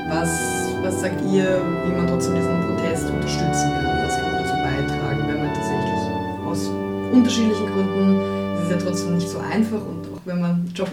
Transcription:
<<
  \new Staff \with { instrumentName = "Trumpet" } { \time 4/4 \key g \major \tempo 4 = 71 g''4. r8 e''4 e''4 | fis''2. a''4 | d''1 | }
  \new Staff \with { instrumentName = "Flugelhorn" } { \time 4/4 \key g \major b4 e'8 d'8 e'8 r8 e'4 | fis'2 fis'4 e'8 d'8 | d'1 | }
  \new Staff \with { instrumentName = "Euphonium" } { \clef bass \time 4/4 \key g \major e8 b,4 d8 c4. a,8 | d4 c4 d4 a,4 | g1 | }
  \new Staff \with { instrumentName = "Bass trombone" } { \clef bass \time 4/4 \key g \major e,8 fis,8 g,8 r8 c,8 e,8 g,8 fis,8 | d,4 e,8 fis,8 d,8 a,8 fis,4 | g,1 | }
>>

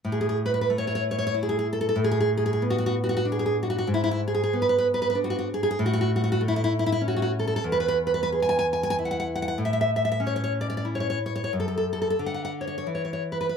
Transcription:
\new Staff \with { instrumentName = "Nylon-string guitar" } { \time 3/4 \key a \major \tempo 4 = 94 << { r32 gis'32 gis'32 gis'32 r32 b'32 b'32 b'32 r32 cis''32 cis''32 cis''32 r32 cis''32 cis''32 cis''32 r32 gis'32 gis'32 gis'32 r32 a'32 a'32 a'32 | r32 gis'32 gis'32 gis'32 r32 gis'32 gis'32 gis'32 r32 fis'32 fis'32 fis'32 r32 fis'32 fis'32 fis'32 r32 gis'32 gis'32 gis'32 r32 fis'32 fis'32 fis'32 | r32 e'32 e'32 e'32 r32 gis'32 gis'32 gis'32 r32 b'32 b'32 b'32 r32 b'32 b'32 b'32 r32 fis'32 fis'32 fis'32 r32 gis'32 gis'32 gis'32 | r32 fis'32 fis'32 fis'32 r32 fis'32 fis'32 fis'32 r32 e'32 e'32 e'32 r32 e'32 e'32 e'32 r32 fis'32 fis'32 fis'32 r32 a'32 a'32 a'32 |
r32 b'32 b'32 b'32 r32 b'32 b'32 b'32 r32 gis''32 gis''32 gis''32 r32 gis''32 gis''32 gis''32 r32 fis''32 fis''32 fis''32 r32 fis''32 fis''32 fis''32 | r32 e''32 e''32 e''32 r32 e''32 e''32 e''32 r32 cis''32 cis''32 cis''32 r32 d''32 d''32 d''32 r32 cis''32 cis''32 cis''32 r32 cis''32 cis''32 cis''32 | r32 a'32 a'32 a'32 r32 a'32 a'32 a'32 r32 fis''32 fis''32 fis''32 r32 cis''32 cis''32 cis''32 r32 cis''32 cis''32 cis''32 r32 b'32 b'32 b'32 | } \\ { a,4 a4 e'4 | a,4 b4 d'4 | gis,4 b4 d'4 | a,4 a4 cis'4 |
e,4 gis'4 e'4 | a,4 cis'4 e'4 | fis,4 d4 e4 | } >> }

